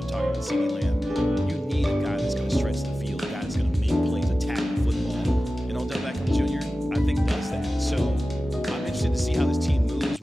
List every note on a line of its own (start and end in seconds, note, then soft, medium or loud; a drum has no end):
0.00 0.41 B1 loud
0.00 0.28 E3 soft
0.00 0.28 A3 soft
0.00 0.28 C#4 medium
0.00 0.45 E4 medium
0.00 0.50 C#5 medium
0.00 closed hi-hat soft
0.12 0.27 D#4 medium
0.12 0.28 G#4 medium
0.12 0.29 C5 medium
0.12 closed hi-hat medium
0.27 0.46 E4 medium
0.27 0.46 A4 medium
0.27 0.47 C#5 medium
0.35 closed hi-hat soft
0.46 1.07 D4 medium
0.46 1.12 B4 medium
0.46 cross-stick loud
0.46 closed hi-hat medium
0.69 closed hi-hat soft
0.82 1.13 A1 medium
0.82 kick medium
0.82 closed hi-hat medium
1.02 1.15 G4 medium
1.02 1.16 B4 medium
1.02 1.16 D5 medium
1.02 closed hi-hat soft
1.10 1.16 G#4 medium
1.16 1.35 B1 medium
1.16 2.49 G3 soft
1.16 2.49 B3 soft
1.16 1.81 D4 medium
1.16 1.40 G4 medium
1.16 1.86 A4 medium
1.16 1.40 B4 medium
1.16 1.41 D5 medium
1.16 closed hi-hat medium
1.37 1.49 F#1 medium
1.37 closed hi-hat soft
1.50 closed hi-hat medium
1.71 2.02 G1 medium
1.71 kick medium
1.71 closed hi-hat soft
1.84 2.36 G4 medium
1.84 2.34 D5 medium
1.84 cross-stick loud
1.84 closed hi-hat medium
2.06 2.21 A1 medium
2.06 closed hi-hat soft
2.19 2.49 C2 medium
2.19 open hi-hat soft
2.37 cross-stick soft
2.37 closed hi-hat soft
2.52 3.14 C#2 loud
2.52 3.86 F#3 medium
2.52 3.86 B3 medium
2.52 3.87 C#4 medium
2.52 3.87 D#4 medium
2.52 kick medium
2.52 closed hi-hat medium
2.52 shaker medium
2.56 3.88 G#4 medium
2.72 closed hi-hat soft
2.72 shaker soft
2.85 closed hi-hat medium
3.05 closed hi-hat soft
3.05 shaker soft
3.19 3.30 G#1 soft
3.19 finger snap medium
3.19 snare medium
3.19 closed hi-hat medium
3.19 shaker medium
3.41 3.72 G#1 medium
3.41 closed hi-hat soft
3.41 shaker soft
3.54 kick medium
3.54 closed hi-hat medium
3.74 kick medium
3.74 closed hi-hat soft
3.74 shaker soft
3.88 4.25 E2 loud
3.88 5.22 F#3 medium
3.88 5.22 B3 medium
3.88 5.23 D4 medium
3.88 5.23 E4 medium
3.88 closed hi-hat medium
3.88 shaker medium
3.92 5.24 A4 medium
4.08 shaker soft
4.22 4.54 B1 medium
4.22 kick medium
4.22 closed hi-hat medium
4.42 closed hi-hat soft
4.42 shaker soft
4.56 finger snap medium
4.56 snare loud
4.56 closed hi-hat medium
4.56 shaker medium
4.76 4.90 B1 medium
4.76 kick medium
4.76 shaker soft
4.90 5.23 A#1 medium
4.90 open hi-hat soft
4.90 shaker soft
5.10 snare soft
5.10 closed hi-hat soft
5.10 shaker soft
5.25 5.86 B1 loud
5.25 6.28 F#3 medium
5.25 6.27 B3 medium
5.25 6.28 C#4 medium
5.25 6.29 E4 medium
5.25 6.29 A4 medium
5.25 kick loud
5.25 closed hi-hat medium
5.25 shaker medium
5.45 closed hi-hat soft
5.45 shaker soft
5.58 closed hi-hat medium
5.78 closed hi-hat soft
5.78 shaker soft
5.91 6.03 F#1 soft
5.91 finger snap medium
5.91 snare loud
5.91 closed hi-hat medium
5.91 shaker medium
6.14 6.30 F#1 medium
6.14 closed hi-hat soft
6.14 shaker soft
6.27 6.89 A1 medium
6.27 7.94 G3 medium
6.27 7.95 B3 medium
6.27 7.95 D4 medium
6.27 7.96 E4 medium
6.27 kick loud
6.27 closed hi-hat medium
6.32 7.96 A4 medium
6.47 closed hi-hat soft
6.47 shaker soft
6.61 closed hi-hat medium
6.61 shaker medium
6.81 shaker soft
6.95 7.27 E1 medium
6.95 7.16 B5 medium
6.95 kick medium
6.95 closed hi-hat medium
7.15 7.29 G5 medium
7.15 kick medium
7.15 closed hi-hat soft
7.15 shaker soft
7.28 7.49 F#5 medium
7.28 finger snap medium
7.28 snare loud
7.28 closed hi-hat medium
7.28 shaker medium
7.49 7.63 E1 medium
7.49 7.95 E5 medium
7.49 shaker soft
7.62 7.95 C2 medium
7.62 open hi-hat medium
7.62 shaker soft
7.82 snare soft
7.82 closed hi-hat soft
7.82 shaker medium
7.97 8.59 C#2 loud
7.97 9.31 F#3 medium
7.97 8.31 B3 medium
7.97 8.32 C#4 medium
7.97 8.32 D#4 medium
7.97 kick loud
7.97 closed hi-hat medium
7.97 shaker medium
8.01 8.33 G#4 medium
8.17 closed hi-hat soft
8.17 shaker soft
8.30 closed hi-hat medium
8.51 8.66 F#4 medium
8.51 8.66 D#5 medium
8.51 closed hi-hat soft
8.51 shaker soft
8.64 8.75 G#1 soft
8.64 8.99 B4 medium
8.64 finger snap medium
8.64 snare loud
8.64 closed hi-hat medium
8.64 shaker medium
8.68 9.00 D#4 medium
8.86 9.18 G#1 medium
8.86 closed hi-hat soft
8.86 shaker soft
8.99 9.21 B3 medium
8.99 9.20 G#4 medium
8.99 kick medium
8.99 closed hi-hat medium
9.19 9.54 F#4 medium
9.19 kick medium
9.19 closed hi-hat soft
9.19 shaker soft
9.34 9.71 E2 loud
9.34 10.16 F#3 medium
9.34 10.16 B3 medium
9.34 10.16 D4 medium
9.34 10.16 E4 medium
9.34 closed hi-hat medium
9.34 shaker medium
9.38 9.44 G#4 medium
9.45 10.16 A4 medium
9.54 shaker soft
9.68 9.99 B1 medium
9.68 kick medium
9.68 closed hi-hat medium
9.87 closed hi-hat soft
9.87 shaker soft
10.01 finger snap medium
10.01 muted clean electric guitar stroke soft
10.01 snare loud
10.01 closed hi-hat medium
10.01 shaker medium